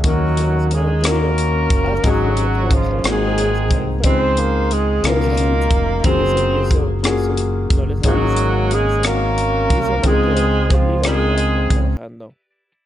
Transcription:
<<
  \new Staff \with { instrumentName = "Horn section" } { \time 6/8 \key des \major \tempo 4. = 60 << { ges'4 aes'8 bes'4. | ges'4 f'8 aes'4 r8 | c''4 aes'8 bes'4. | c''4 r2 |
ges'4 aes'8 bes'4. | aes'4 f'8 aes'4 r8 | } \\ { <bes des'>4. <des' ges'>4. | <des' ees'>4. <c' ees'>4. | <ees' f'>4. <ees' f'>4. | <f' aes'>4. r4. |
<bes des'>4. <des' ges'>4. | <c' f'>4. <c' f'>4. | } >> }
  \new Staff \with { instrumentName = "Grand piano" } { \time 6/8 \key des \major <ees bes des' ees' ges' bes'>4. <bes des' ees' ges' bes'>4. | <aes, aes des' ees' ges' aes'>4. <aes, bes c' f' ges' g' aes'>4. | <des aes c' ees' f' g' aes'>4. <ces des des' ees' f' bes'>4. | <des ges bes f' aes'>4. <bes des' f' ges' aes'>4. |
<aes, bes des' ees' ges' aes'>4. <bes c' des' ees' ges' bes'>4. | <des aes c' ees' f' g' aes'>4. <des c' ees' f' bes'>4. | }
  \new Staff \with { instrumentName = "Tenor saxophone" } { \clef bass \time 6/8 \key des \major ges4 aes8 bes4. | ges4 f8 aes4 r8 | c'8 bes8 aes8 bes4. | c'4 r2 |
ges4 aes8 bes4. | aes4 f8 aes4 r8 | }
  \new Staff \with { instrumentName = "Fingered electric bass" } { \clef bass \time 6/8 \key des \major ees,2~ ees,8 ges,,8 | aes,,4. aes,,4 c,8 | des,4. des,4 f,,8 | ges,,2~ ges,,8 ges,,8 |
aes,,2~ aes,,8 c,8 | des,2~ des,8 des,8 | }
  \new DrumStaff \with { instrumentName = "Drums" } \drummode { \time 6/8 <hh bd>8 hh8 hh8 <hh ss>8 hh8 <hh bd>8 | <hh bd>8 hh8 <hh bd>8 <hh ss>8 hh8 <hh bd>8 | <hh bd>8 hh8 hh8 <hh ss>8 hh8 <hh bd>8 | <hh bd>8 hh8 <hh bd>8 <hh ss>8 hh8 <hh bd>8 |
<hh bd>8 hh8 hh8 <hh ss>8 hh8 <hh bd>8 | <hh bd>8 hh8 <hh bd>8 <hh ss>8 hh8 <hh bd>8 | }
>>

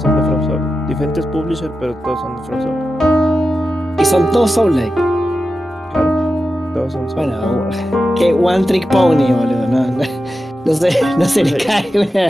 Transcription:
\new Staff \with { instrumentName = "Grand piano" } { \time 3/4 \key c \phrygian \tempo 4 = 61 << { d,4 a'4 <g'' c'''>4 | f,4 aes'4 <g'' c'''>4 | f,4 g'4 <g'' c'''>4 | bes,4 g'4 <f'' des''' g''' bes'''>4 | } \\ { ees'4 r4. c'8 | ees'4 g'4 f'4 | ees'4. g8 bes4 | c'2 des'4 | } >> }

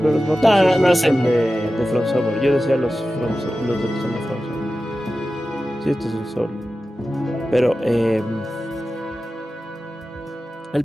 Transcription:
<<
  \new Staff \with { instrumentName = "Violin" } { \time 4/4 \key cis \minor \tempo 4 = 66 fis''4. e''8 cis''4. dis''8 | e''4 b'2~ b'8 r8 | cis''1 | }
  \new Staff \with { instrumentName = "Viola section" } { \time 4/4 \key cis \minor << { a'1~ | a'4 gis'2~ gis'8. r16 | b'1 | } \\ { e1~ | e2.~ e8. r16 | e1 | } >> }
  \new Staff \with { instrumentName = "Harp" } { \time 4/4 \key cis \minor << { <a, cis' e' cis''>1 | <cis cis' e' cis''>1~ | <cis cis' e' cis''>1 | } \\ { r1 | r1 | <cis b cis' e' cis'' e''>1 | } >> }
  \new Staff \with { instrumentName = "Felt piano" } { \clef bass \time 4/4 \key cis \minor a,8 e8 e'8 e8 a,8 cis'8 e'8 e8 | cis,8 gis,8 e'8 gis,8 cis,8 cis'8 e'8 gis,8 | <cis, cis cis' e' b' e''>1 | }
>>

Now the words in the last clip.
pero los Mortal No, no, son de, de From Software. Yo decía los, From los que son de From Software. Sí, este es un Soul. Pero eh, el